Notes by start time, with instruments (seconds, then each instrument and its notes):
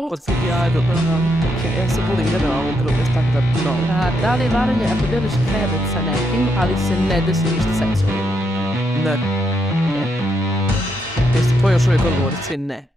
0.28 picked electric bass B0, distorted electric guitar B1 B2, kick, open hi-hat
0.93 picked electric bass E1, distorted electric guitar E2 E3, snare, open hi-hat
1.41 picked electric bass B0, distorted electric guitar B1 B2, kick
1.58 open hi-hat
1.90 picked electric bass A1, distorted electric guitar A2 A3, kick
2.23 snare, open hi-hat
2.39 picked electric bass D1, distorted electric guitar D2 D3, kick
2.72 picked electric bass B0, distorted electric guitar B1
2.88 picked electric bass B0, distorted electric guitar B1 B2, kick, open hi-hat
3.53 picked electric bass E1, distorted electric guitar E2 E3, snare, open hi-hat
4.01 picked electric bass B0, distorted electric guitar B1 B2, kick
4.18 open hi-hat
4.50 picked electric bass A1, distorted electric guitar A2 A3, kick
4.83 snare, open hi-hat
4.99 picked electric bass D1, distorted electric guitar D2 D3, kick
5.31 picked electric bass B0, distorted electric guitar B1, snare
5.47 picked electric bass G1, distorted electric guitar G2 G3, kick, open hi-hat
5.67 snare
6.13 picked electric bass B1, distorted electric guitar B2 B3, snare, open hi-hat
6.60 picked electric bass G1, distorted electric guitar G2 G3, kick
6.78 open hi-hat
7.09 picked electric bass E1, distorted electric guitar E2 E3, kick
7.43 snare, open hi-hat
7.58 picked electric bass A1, distorted electric guitar A2 A3, kick
7.91 picked electric bass G1, distorted electric guitar G2, snare
8.07 distorted electric guitar G2 G3
8.73 distorted electric guitar B2 B3
9.22 distorted electric guitar G2 G3
9.71 distorted electric guitar E2 E3
9.87 distorted electric guitar D3 D4
10.03 distorted electric guitar B2 B3
10.20 distorted electric guitar G2 G3
10.69 kick, crash
11.01 crash
11.17 picked electric bass B0, distorted electric guitar B1 B2, kick
11.33 snare, crash
11.66 crash
11.98 picked electric bass F#1, distorted electric guitar F#2 F#3, kick, crash
12.31 crash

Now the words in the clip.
O, ja, ok, ja se volim generalno grlit, tako da no. A, da li je varanje ako deliš krevet sa nekim, ali se ne desi ništa seksualno? Ne. Ok. Jesu tvoji još uvijek odgovori svi ne?